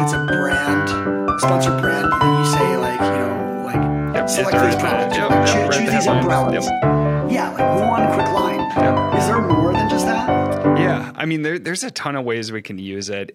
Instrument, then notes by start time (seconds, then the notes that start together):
upright piano
Already playing: D3 F#5 A5
0.13 F#6
0.28 F#3 D4 C5 G6
0.51 F#6
0.67 G2
0.91 E6
1.05 G3 D4 B4
1.28 D6
1.42 C3 E5 G5 C6
1.66 E6
1.83 G3 E4 B4 F#6
2.04 E6
2.12 C6
2.21 D3 B5
2.53 A5
2.60 F#3 C4 A4 B5
2.83 A5
2.99 G2 B4 D5 G5
3.36 G3 B3 G4
3.74 D2
4.14 G3 B3 G4 B4 E5
4.37 D5
4.52 G1 G2 B4 D5 G5
4.74 F#5
4.90 G3 B3 G4 B4 D5 G5
5.11 A5
5.29 G1 G2 B4 D5 G5
5.52 B4 D5 F5
5.68 G3 B3 G4
5.90 G5
6.07 C2 C3 A5
6.29 C5 E5 G5
6.43 G3 B3 E4
6.67 F#5
6.82 D2 D3 E5
7.05 D5
7.21 F#3 C4 D4
7.59 G1 G2 C5 D#5 G5
7.82 F#5
7.97 G1 G2 C5 D#5 G5
8.19 A5
8.37 G3 C4 D#4 B5
8.59 A5
8.76 G1 G2 C5 D#5 G5
8.97 B5
9.12 G1 G2 D5 F#5 A5
9.36 C6
9.50 D1 D2 B5
9.75 A5
9.90 F#3 C4 D4
10.03 G5
10.16 A5
10.27 G1 G2 C5 D5 F#5
10.50 D5
10.64 G2 D3 B3 D4 G4 B4 G5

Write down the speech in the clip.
it's a brand, a sponsored brand, that you say like, you know, like yep. select these products the, or like yep, choose, choose the these umbrellas. Yep. Yeah, like one quick line. Yeah. Is there more than just that? Yeah, I mean, there, there's a ton of ways we can use it.